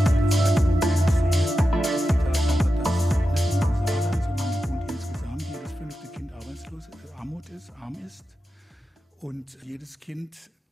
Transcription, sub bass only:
X:1
M:4/4
L:1/16
Q:"Swing 16ths" 1/4=118
K:Dm
V:1 name="Sub bass" clef=bass
G,,4 F,,2 F,,4- F,, z4 z | D,,4 z2 F,,4- F,, G,,4- G,,- | G,,4 F,,2 F,,4- F,, z4 z | D,,4 z2 F,,4- F,, G,,4- G,,- |
G,,4 F,,2 F,,4- F,, z4 z |]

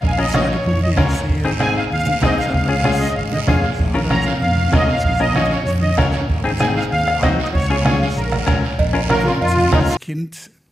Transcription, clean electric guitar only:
X:1
M:4/4
L:1/8
Q:1/4=192
K:Bbm
V:1 name="Clean electric guitar"
z [DFB] [DFd] z3 [DFB] z | z [CEA] [CEA] z3 [CEA] z | z [DFA] [DFA] z3 [DFA] z | z [DFB] [DFB] z3 [DFB] z |
z [DFB] [DFd] z3 [DFB] z | z [CEA] [CEA] z3 [CEG] z | z [DFA] [DFA] z3 [DFB] z | z [DFB] [DFB] z3 [DFB] z |]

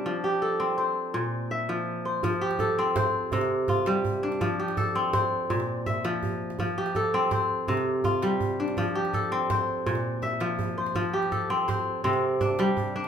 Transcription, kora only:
X:1
M:12/8
L:1/8
Q:3/8=110
K:F
V:1 name="Kora"
D G A2 c3 z e3 c- | c G A2 c3 z F3 D- | D G A2 c3 z e3 z | z G A2 c3 z F3 D- |
D G A2 c3 z e3 c- | c G A2 c2 C2 D3 D |]
V:2 name="Kora" clef=bass
F,2 z C2 z B,,2 z F,2 z | F,2 z C2 z C,2 z G,2 z | F,2 z C2 z B,,2 z F,2 z | F,2 z C2 z C,2 z G,2 z |
F,2 z C2 z B,,2 z F,2 z | F,2 z C2 z C,2 z G,2 z |]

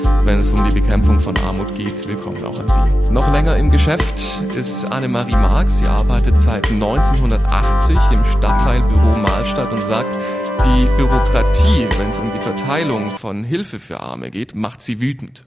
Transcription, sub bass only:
X:1
M:4/4
L:1/16
Q:"Swing 16ths" 1/4=91
K:Gmix
V:1 name="Sub bass" clef=bass
G,,,6 D,, z8 z | G,,,6 D,, z8 z | G,,,6 D,, z3 G,,,4- G,,, C,, | G,,,6 D,, z8 z |
G,,,6 D,, z8 z |]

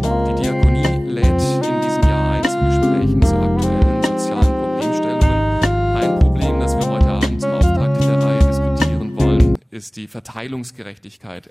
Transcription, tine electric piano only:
X:1
M:4/4
L:1/8
Q:1/4=75
K:Dblyd
V:1 name="Tine electric piano"
[D,A,C=EF]3 z4 [D,A,CG] | [F,A,EG]3 z4 [F,A,EG] | [D,A,CEF]3 z4 [D,A,CF] |]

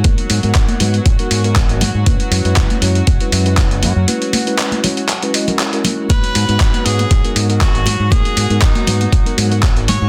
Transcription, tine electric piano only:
X:1
M:4/4
L:1/16
Q:"Swing 16ths" 1/4=119
K:G#m
V:1 name="Tine electric piano"
[G,B,DFA]3 [G,B,DFA]3 [G,B,DFB]2 z [G,B,DFA]2 [G,B,DFA]2 [G,B,DFA] z2 | [G,CEFB]3 [G,CEFB]3 [G,CEFc]2 z [G,CEFB]2 [G,CEFB]2 [G,CEFB] z2 | [G,CEFB]3 [G,CEFB]3 [G,CEFc]2 z [G,CEFB] [G,CEFd] [G,CEFA]2 [G,CEFA]3 | B,3 [G,B,DFB]3 [G,B,DFB]2 z [G,B,DFA]2 [G,B,DFA]2 [G,B,DFA] z2 |
[G,B,DFA]3 [G,B,DFA]3 [G,B,DFB]2 z [G,B,DFA]2 [G,B,DFA]2 [G,B,DFA] z2 |]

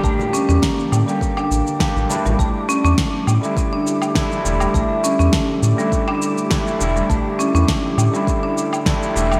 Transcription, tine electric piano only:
X:1
M:4/4
L:1/16
Q:"Swing 16ths" 1/4=102
K:none
V:1 name="Tine electric piano"
[D,G,G]6- [D,G,G] [D,G,_B,G]4- [D,G,B,G] [G,B,DG]2 [G,A,DE]2- | [G,A,DE]2 z4 z [D,G,A,E]4- [D,G,A,E] [G,A,DE]2 [D,G,A,E]2- | [D,G,A,E]6- [D,G,A,E] [D,G,A,E]4- [D,G,A,E] [G,A,DE]2 [D,G,A,E]2- | [D,G,A,E]6- [D,G,A,E] [D,G,A,E]4- [D,G,A,E] [G,A,DE]2 [D,G,A,E]2 |]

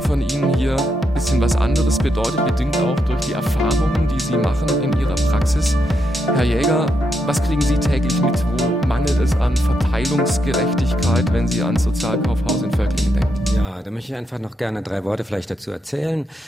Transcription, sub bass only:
X:1
M:4/4
L:1/8
Q:"Swing 16ths" 1/4=123
K:Dphr
V:1 name="Sub bass" clef=bass
D,, z4 C,,3 | D,, z6 A,,, | D,, z4 C,,3 | D,, z6 A,,, |
D,, z4 C,,3 | D,, z4 F,, F,, z | C,, z4 B,,,3 |]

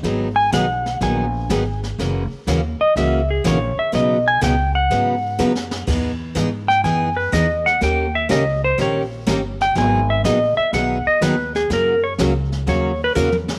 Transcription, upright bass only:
X:1
M:4/4
L:1/8
Q:"Swing" 1/4=124
K:G#m
V:1 name="Upright bass" clef=bass
G,,,2 B,,,2 A,,,2 G,,,2 | F,,, z D,, z C,,2 A,,, z | B,,,2 C,,2 G,,2 F,,2 | E,,2 G,,2 F,,2 E,,2 |
D,,2 C,,2 A,,,2 =G,,,2 | G,,,2 A,,, z B,,, z D,,2 | F,,2 C,,2 D,,2 E,,2 |]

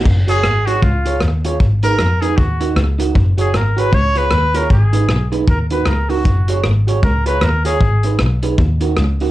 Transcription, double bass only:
X:1
M:4/4
L:1/8
Q:"Swing" 1/4=155
K:F#
V:1 name="Double bass" clef=bass
F,,,2 G,,,2 C,,2 D,,2 | G,,,2 E,,2 D,,2 C,,2 | F,,,2 G,,,2 C,,2 D,,2 | G,,,2 B,,,2 D,,2 C,,2 |
F,,,2 G,,,2 C,,2 D,,2 | G,,,2 B,,,2 D,,2 C,,2 |]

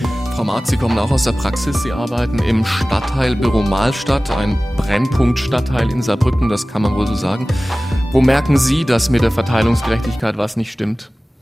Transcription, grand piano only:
X:1
M:4/4
L:1/8
Q:1/4=141
K:Bphr
V:1 name="Grand piano"
c' d'3 b3 c' | d'3 b2 c' d' z | c' d'3 b3 c' | d'3 b2 c' d' z |
c' d'3 b3 c' | d'3 b2 c' d' z |]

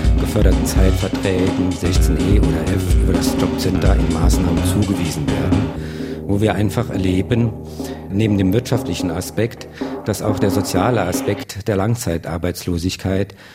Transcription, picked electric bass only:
X:1
M:4/4
L:1/16
Q:"Swing 16ths" 1/4=126
K:Ebm
V:1 name="Picked electric bass" clef=bass
E,,6 G,, z8 G,, | E,,6 G,,2 E,,6- E,, E,,- | E,,6 G,, z4 z A,, G,, E,, z | E,,16- |
E,,16- | E,,16 |]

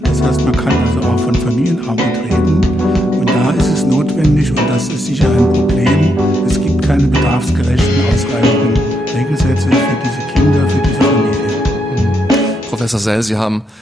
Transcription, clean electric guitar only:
X:1
M:4/4
L:1/8
Q:1/4=93
K:F#m
V:1 name="Clean electric guitar"
z2 [A,DFB] z3 [A,DFB] z | z2 [=G,DEB] z3 [G,DEB] z | z2 [=G,DEB] z3 [G,DEB] z | z2 [A,EGc] z3 [A,EGc] z |
z2 [A,EGc] z3 [A,EGc] z |]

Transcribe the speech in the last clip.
Das heißt, man kann also auch von Familienarmut reden. Und da ist es notwendig, und das ist sicher ein Problem, es gibt keine bedarfsgerechten, ausreichenden Regelsätze für diese Kinder, für diese Familien. Mhm. Professor Sell, Sie haben